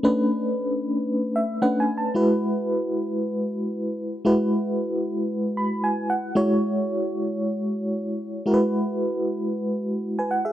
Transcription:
\new Staff \with { instrumentName = "FM electric piano" } { \time 4/4 \key fis \minor \tempo 4 = 114 << { r2 r8 e''8 \tuplet 3/2 { fis''8 gis''8 a''8 } | r1 | r2 r8 b''8 gis''8 fis''8 | r1 |
r2. r16 <b' gis''>16 fis''16 <gis' e''>16 | } \\ { <a cis' d' b'>2. <a cis' d' b'>4 | <gis e' fis' b'>1 | <gis e' fis' b'>1 | <gis e' fis' cis''>1 |
<gis e' fis' ais' b'>1 | } >> }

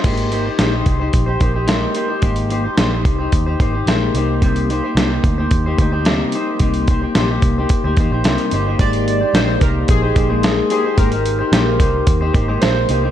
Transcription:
<<
  \new Staff \with { instrumentName = "Synth keys" } { \time 4/4 \key aes \lydian \tempo 4 = 110 r1 | r1 | r1 | r1 |
d''4 c''8 bes'8 aes'4. aes'8 | bes'2 r4 c''4 | }
  \new Staff \with { instrumentName = "Clean electric guitar" } { \time 4/4 \key aes \lydian <aes bes ees' g' c''>8 <bes ees' g' c''>16 <ees' g' c''>16 <aes bes ees' g' c''>16 <ees' g' c''>8 <ees' g' c''>8 <ees' g' c''>16 <bes ees' g' c''>16 <ees' g' c''>16 <aes bes ees' g' c''>8 <bes ees' g' c''>16 <ees' g' c''>16 | <aes bes ees' g' c''>8 <bes ees' g' c''>16 <ees' g' c''>16 <aes bes ees' g' c''>16 <ees' g' c''>8 <ees' g' c''>8 <ees' g' c''>16 <bes ees' g' c''>16 <ees' g' c''>16 <aes bes ees' g' c''>8 <bes ees' g' c''>8 | <c g bes ees' g' c''>8 <bes ees' g' c''>16 <bes ees' g' c''>16 <c g bes ees' g' c''>16 <bes ees' g' c''>8 <bes ees' g' c''>8 <bes ees' g' c''>16 <bes ees' g' c''>16 <bes ees' g' c''>16 <c g bes ees' g' c''>8 <bes ees' g' c''>8 | <c g bes ees' g' c''>8 <bes ees' g' c''>16 <bes ees' g' c''>16 <c g bes ees' g' c''>16 <bes ees' g' c''>8 <bes ees' g' c''>8 <bes ees' g' c''>16 <bes ees' g' c''>16 <bes ees' g' c''>16 <c g bes ees' g' c''>8 <bes ees' g' c''>16 <bes ees' g' c''>16 |
<aes bes ees' g' c''>8. <ees' g' c''>16 <aes bes ees' g' c''>8 <bes ees' g' c''>8. <ees' g' c''>16 <bes ees' g' c''>16 <aes bes ees' c''>8. <bes ees' g' c''>16 <ees' g' c''>16 | <aes bes ees' g' c''>16 <ees' g' c''>8 <ees' g' c''>16 <aes bes ees' g' c''>8 <bes ees' g' c''>8. <ees' g' c''>16 <bes ees' g' c''>16 <aes bes ees' g' c''>8. <bes ees' g' c''>16 <bes ees' g' c''>16 | }
  \new Staff \with { instrumentName = "Picked electric bass" } { \clef bass \time 4/4 \key aes \lydian aes,,4 bes,,8 c,8 bes,,8 bes,,4 r8 | aes,,4 bes,,8 c,8 ees,8 aes,,8 bes,,8 c,8~ | c,4 c,8 d,8 ees,8 d,4 r8 | c,4 bes,,8 c,8 r16 d,16 ees,16 bes,,16 c,16 r16 g,,8 |
aes,,4 bes,,8 c,8 bes,,8 bes,,4 r8 | aes,,4 bes,,8 c,8 ees,8 aes,,8 bes,,8 c,8 | }
  \new DrumStaff \with { instrumentName = "Drums" } \drummode { \time 4/4 <cymc hh bd>16 hh16 hh8 <hh sn>8 <hh bd>8 <hh bd>8 <hh bd>8 <hh sn>8 hh8 | <hh bd>16 hh16 hh8 <hh sn>8 <hh bd>8 <hh bd>8 <hh bd>8 <hh sn>8 hh8 | <hh bd>16 hh16 hh8 <hh sn>8 <hh bd>8 <hh bd>8 <hh bd>8 <hh sn>8 hh8 | <hh bd>16 hh16 <hh bd>8 <hh sn>8 <hh bd>8 <hh bd>8 <hh bd>8 <hh sn>16 hh16 hh8 |
<hh bd>16 hh16 hh8 <hh sn>8 <hh bd>8 <hh bd>8 <hh bd>8 <hh sn>8 hh8 | <hh bd>16 hh16 hh8 <hh sn>8 <hh bd>8 <hh bd>8 <hh bd>8 <hh sn>8 hh8 | }
>>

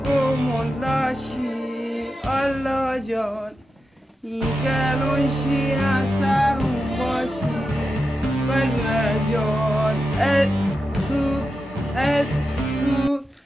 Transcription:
<<
  \new Staff \with { instrumentName = "Tonewheel organ" } { \time 4/4 \key c \dorian \tempo 4 = 55 <d' a' c''>2 r2 | <d' a' d''>1~ | <d' a' d''>1 | }
  \new Staff \with { instrumentName = "Distorted electric guitar" } { \clef bass \time 4/4 \key c \dorian <d, d>8 d,16 d,8 r2 r8. | <d, d>4~ <d, d>16 <g, g>8 d,16 d,8 r16 d,16 d,16 d,16 <c c'>8 | <d, d>4~ <d, d>16 <g, g>8 d,16 d,8 r16 d,16 d,16 d,16 <c c'>8 | }
  \new Staff \with { instrumentName = "Distorted electric guitar" } { \clef bass \time 4/4 \key c \dorian <d, d>8 d,16 d,8 r2 r8. | <d, d>4~ <d, d>16 <g, g>8 d,16 d,8 r16 d,16 d,16 d,16 <c c'>8 | <d, d>4~ <d, d>16 <g, g>8 d,16 d,8 r16 d,16 d,16 d,16 <c c'>8 | }
  \new Staff \with { instrumentName = "Overdriven electric guitar" } { \clef bass \time 4/4 \key c \dorian r1 | <d, d>4~ <d, d>16 <g, g>8 d,16 d,8 r16 d,16 d,16 d,16 <c c'>8 | <d, d>4~ <d, d>16 <g, g>8 d,16 d,8 r16 d,16 d,16 d,16 <c c'>8 | }
  \new Staff \with { instrumentName = "Fingered electric bass" } { \clef bass \time 4/4 \key c \dorian d,,8 d,,16 d,,8 r2 r8. | d,,4~ d,,16 g,,8 d,,16 d,,8 r16 d,,16 d,,16 d,,16 c,8 | d,,4~ d,,16 g,,8 d,,16 d,,8 r16 d,,16 d,,16 d,,16 c,8 | }
  \new DrumStaff \with { instrumentName = "Drums" } \drummode { \time 4/4 <hho bd>4 hho4 <cymc bd>4 r4 | <cymc bd>4 cymc16 bd8. <cymc bd sn>8. sn16 cymc8 bd8 | <cymc bd>4 cymc16 bd8. <cymc bd sn>8. sn16 cymc8 bd8 | }
>>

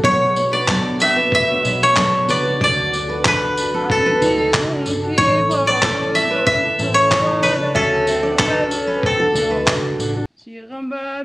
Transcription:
<<
  \new Staff \with { instrumentName = "Koto" } { \time 4/4 \key d \major \tempo 4 = 93 cis''8. d''8. e''8 e''8. cis''8. d''8 | d''4 b'4 a'4 r4 | cis''8. d''8. e''8 e''8. cis''8. b'8 | a'4 a'4 a'4 r4 | }
  \new Staff \with { instrumentName = "Steel-string acoustic guitar" } { \time 4/4 \key d \major cis''8 r16 b'16 a'16 r8 b'8. r8 a'16 r16 b'16 r16 | d''8 r16 b'16 a'16 r8 a'16 r16 b'16 r16 a'16 r4 | cis''8 r16 b'16 a'16 r8 b'8. r8 a'16 r16 cis''16 r16 | e''8 r16 d''16 b'16 r8 b'16 r16 a'16 r16 b'16 r4 | }
  \new Staff \with { instrumentName = "Nylon-string guitar" } { \time 4/4 \key d \major <b, fis b d' fis' cis''>8 <b d' fis' cis''>16 <b d' fis' cis''>16 <b, fis b d' fis'>8 <b d' fis' cis''>8. <b d' fis' cis''>16 <b d' fis' cis''>8 <b, fis b d' fis' cis''>8 <b d' fis' cis''>16 <b d' fis' cis''>16 | <d d' fis' a'>8 <d d' fis' a'>16 <d' fis' a'>16 <d d' fis' a'>8 <d d' fis' a'>8. <d' fis' a'>16 <d d' fis' a'>8 <d' fis' a'>8 <d d' fis' a'>16 <d' fis' a'>16 | <a, e a cis' e' a'>8 <a cis' e' a'>16 <a cis' e' a'>16 <a, e a e' a'>8 <a cis' e' a'>8. <a cis' e' a'>16 <a cis' e' a'>8 <a, e a cis' e' a'>8 <a cis' e' a'>16 <a cis' e' a'>16 | <d d' fis' a'>8 <d d' fis' a'>16 <d' fis' a'>16 <d d' fis' a'>8 <d d' fis' a'>8. <d' fis' a'>16 <d d' fis' a'>8 <d' fis' a'>8 <d d' fis' a'>16 <d' fis' a'>16 | }
  \new Staff \with { instrumentName = "Fingered electric bass" } { \clef bass \time 4/4 \key d \major b,,2~ b,,8 b,,4 cis,8 | d,2~ d,8 d,8 cis,8 g,,8 | a,,2~ a,,8 a,,4 cis,8 | d,2~ d,8 d,8 cis,8 a,,8 | }
  \new DrumStaff \with { instrumentName = "Drums" } \drummode { \time 4/4 bd8 tamb8 <hc bd>8 tamb8 bd8 tamb8 <hc bd>8 tamb8 | bd8 tamb8 <hc bd>8 tamb8 bd8 tamb8 <hc bd>8 tamb8 | bd8 tamb8 <hc bd>8 tamb8 bd8 tamb8 <hc bd>8 tamb8 | bd8 tamb8 <hc bd>8 tamb8 bd8 tamb8 <hc bd>8 tamb8 | }
>>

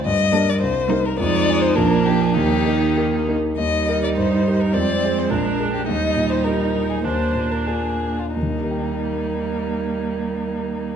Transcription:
<<
  \new Staff \with { instrumentName = "Violin" } { \time 2/4 \key ees \major \tempo 4 = 100 ees''8. d''16 c''8. bes'16 | d''8. c''16 bes'8 g'16 aes'16 | g'4 r4 | ees''8. d''16 c''8. bes'16 |
d''8. c''16 bes'8. g'16 | ees''8. c''16 bes'8. aes'16 | c''8. bes'16 aes'8. f'16 | ees'2~ |
ees'2 | }
  \new Staff \with { instrumentName = "Grand piano" } { \time 2/4 \key ees \major g,8 <d' bes'>8 c,8 <ees' bes'>8 | f,8 <ees' aes'>8 bes,,8 <d' bes'>8 | ees,8 <ees' bes'>8 <g' bes'>8 <ees' bes'>8 | ees,8 <g' bes'>8 g,8 <g' bes'>8 |
f,8 <aes' c''>8 bes,,8 <aes' bes'>8 | ees,8 bes,8 <ees' g' bes'>8 ees'8 | ees,8 bes,8 <d' f' bes'>8 d'8 | <ees, ees ees' g' bes' g''>2~ |
<ees, ees ees' g' bes' g''>2 | }
  \new Staff \with { instrumentName = "Violin" } { \time 2/4 \key ees \major r8 d'8 r8 ees'8 | ees'4 d'4 | ees'4. r8 | r2 |
r2 | r2 | r2 | r2 |
r2 | }
  \new Staff \with { instrumentName = "Viola" } { \time 2/4 \key ees \major r8 bes8 r8 bes8 | aes4 bes4 | bes4. r8 | ees'2 |
c'4 d'4 | ees'2 | d'4. r8 | bes2~ |
bes2 | }
  \new Staff \with { instrumentName = "Cello" } { \clef bass \time 2/4 \key ees \major r8 g8 r8 g8 | f4 f4 | ees4. r8 | g2 |
aes2 | g2 | bes4. r8 | g2~ |
g2 | }
>>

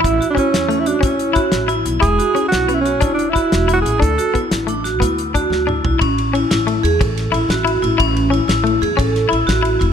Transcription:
<<
  \new Staff \with { instrumentName = "Alto saxophone" } { \time 12/8 \key a \major \tempo 4. = 121 e'8. d'16 cis'4~ cis'16 e'16 d'8 cis'2 r4 | gis'4. fis'8. e'16 cis'4 d'8 e'4~ e'16 fis'16 gis'8 | a'4 r1 r4 | r1. |
r1. | }
  \new Staff \with { instrumentName = "Vibraphone" } { \time 12/8 \key a \major r8 fis'8 e'4 cis'8 fis'8 e'4 fis'4 e'8 e'8 | r8 fis'8 e'4 cis'8 fis'8 e'4 fis'4 e'8 e'8 | r8 fis'8 e'4 d'8 fis'8 e'4 fis'4 e'8 e'8 | cis'4 e'8 e'4 gis'8 a'4 e'8 fis'4 e'8 |
cis'4 e'8 e'4 gis'8 a'4 e'8 fis'4 e'8 | }
  \new Staff \with { instrumentName = "Clean electric guitar" } { \time 12/8 \key a \major e'4 cis'4 a4 cis'4 e'4 e'4 | e'4 cis'4 b4 d'4 e'4 e'4 | d'4 b4 a4 b4 d'4 d'4 | r4 cis'4 a4 r4 e'4 e'4 |
e'4 cis'4 a4 cis'4 e'4 e'4 | }
  \new Staff \with { instrumentName = "Upright bass" } { \clef bass \time 12/8 \key a \major a,,8 r4 e,4. a,,4. a,,4 b,,8 | e,,8 r4 b,,4. e,,4. e,,4 a,,8 | d,8 r4 a,,4. d,4. d,4 b,,8 | a,,4. a,,4 e,8 a,,4 a,,8 a,,4 a,,8 |
a,,4. a,,4 e,8 a,,4 a,,8 a,,4 f,,8 | }
  \new DrumStaff \with { instrumentName = "Drums" } \drummode { \time 12/8 <hh bd>8 hh8 <hh bd>8 <hh sn>8 hh8 hh8 <hh bd>8 hh8 <hh bd>8 <hh sn>8 hh8 hh8 | <hh bd>8 hh8 hh8 <hh sn>8 hh8 hh8 <hh bd>8 hh8 <hh bd>8 <hh sn>8 hh8 hh8 | <hh bd>8 hh8 <hh bd>8 <hh sn>8 hh8 <hh sn>8 <hh bd>8 hh8 <hh bd>8 sn8 toml8 tomfh8 | <bd cymr>8 cymr8 cymr8 <cymr sn>8 cymr8 cymr8 <bd cymr>8 <cymr sn>8 cymr8 <cymr sn>8 cymr8 cymr8 |
<bd cymr>8 cymr8 cymr8 <cymr sn>8 cymr8 cymr8 <bd cymr>8 <cymr sn>8 cymr8 <cymr sn>8 cymr8 <bd cymr>8 | }
>>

